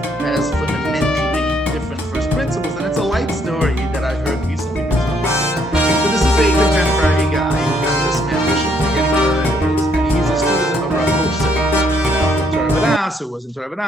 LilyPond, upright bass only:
\new Staff \with { instrumentName = "Upright bass" } { \clef bass \time 4/4 \key bes \major \tempo 4 = 185 bes,,4. ees,4. c,4~ | c,4. f,4 c,8 bes,,4~ | bes,,4. ees,4. c,4~ | c,4. f,4 c,8 bes,,4~ |
bes,,4. ees,4. c,4~ | c,4. f,4 c,8 bes,,4~ | bes,,4. ees,4. c,4~ | c,4. f,4 c,8 bes,,4~ |
bes,,4. ees,4. c,4~ | c,4. f,4 c,8 bes,,4 | }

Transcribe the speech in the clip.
has fundamentally different first principles. And it's a light story that I heard recently from someone. So this is a contemporary guy who has a Besmedvish, I'm forgetting where it is, and he's a student of Rav Wolfson, you know, from Torah who was in Torah